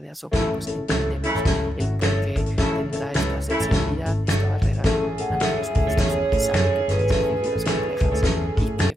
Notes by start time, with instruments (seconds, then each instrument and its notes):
0.32 picked electric bass A1, saxophone section C#3 A3 E4, upright piano A3 C#4 E4 A4, kick, snare, closed hi-hat
0.66 upright piano A3 C#4 E4 A4, closed hi-hat
0.88 picked electric bass C#2, upright piano A3 C#4 E4 A4, clean electric guitar E4 A4 C#5, finger snap, snare, closed hi-hat
1.23 saxophone section C#3 A3 E4, upright piano A3 C#4 E4 A4, closed hi-hat
1.35 picked electric bass A1, clean electric guitar E4 A4 C#5
1.44 picked electric bass C#2, upright piano A3 C#4 E4 A4, kick, snare, closed hi-hat
1.79 picked electric bass G#1, upright piano A3 C#4 E4 F#4, closed hi-hat
2.00 picked electric bass G1, upright piano A3 C#4 E4 A4, clean electric guitar E4 A4 C#5, finger snap, snare, closed hi-hat
2.35 picked electric bass G#1, upright piano A3 C#4 E4 A4, kick, closed hi-hat
2.46 closed hi-hat
2.58 picked electric bass A1, saxophone section C#3 A3 E4, upright piano A3 C#4 E4 A4, kick, snare, closed hi-hat
2.92 upright piano A3 C#4 E4 A4, closed hi-hat
3.13 picked electric bass C#2, upright piano A3 C#4 E4 B4, clean electric guitar E4 A4 C#5, finger snap, snare, closed hi-hat
3.48 saxophone section C#3 A3 E4, upright piano A3 C#4 E4 A4, closed hi-hat
3.60 picked electric bass A1, clean electric guitar E4 A4 C#5
3.69 picked electric bass C#2, upright piano A3 C#4 E4 A4, kick, snare, closed hi-hat
4.05 picked electric bass G#1, upright piano A3 C#4 E4 A4, closed hi-hat
4.27 picked electric bass G1, clean electric guitar E4 A4 C#5, upright piano G#4 E5, finger snap, snare, closed hi-hat
4.44 upright piano A4 F#5
4.62 picked electric bass G#1, upright piano G#4 E5, kick, closed hi-hat
4.73 upright piano E4 C#5, closed hi-hat
4.84 picked electric bass A1, saxophone section E3 C#4 G#4, upright piano A3 C#4 E4 A4, kick, snare, closed hi-hat
5.18 upright piano A3 C#4 E4 A4, vibraphone F#5, closed hi-hat
5.30 picked electric bass A1
5.40 upright piano A3 C#4 E4 A4, clean electric guitar E4 A4 C#5, vibraphone E5, finger snap, snare, closed hi-hat
5.74 picked electric bass C#2, upright piano A3 C#4 E4 A4, vibraphone E5, kick, closed hi-hat
5.87 picked electric bass D2, clean electric guitar E4 A4 C#5
5.96 picked electric bass E2, upright piano A3 C#4 E4 A4, vibraphone C#5, kick, snare, closed hi-hat
6.30 picked electric bass A2, upright piano A3 C#4 E4 A4, vibraphone C#5, kick, closed hi-hat
6.53 picked electric bass F#2, upright piano A3 C#4 E4 A4, clean electric guitar E4 A4 C#5, finger snap, snare, closed hi-hat
6.88 picked electric bass G1, upright piano A3 C#4 E4 A4, vibraphone B4, snare, closed hi-hat
6.99 picked electric bass G#1, closed hi-hat
7.09 picked electric bass A1, upright piano A3 C#4 E4 A4, kick, snare, closed hi-hat
7.43 upright piano A3 C#4 E4 B4, vibraphone A4, closed hi-hat
7.55 picked electric bass A1
7.65 upright piano A3 C#4 E4 G#4, clean electric guitar E4 A4 C#5, finger snap, snare, closed hi-hat
8.00 picked electric bass C#2, upright piano A3 C#4 E4 A4, kick, closed hi-hat
8.12 picked electric bass D2, clean electric guitar E4 A4 C#5
8.22 upright piano A3 C#4 E4 A4, vibraphone A4, kick, snare, closed hi-hat
8.55 picked electric bass A2, upright piano A3 C#4 E4 A4, kick, closed hi-hat
8.76 picked electric bass F#2, upright piano A3 C#4 E4 A4, clean electric guitar E4 A4 C#5, finger snap, snare, closed hi-hat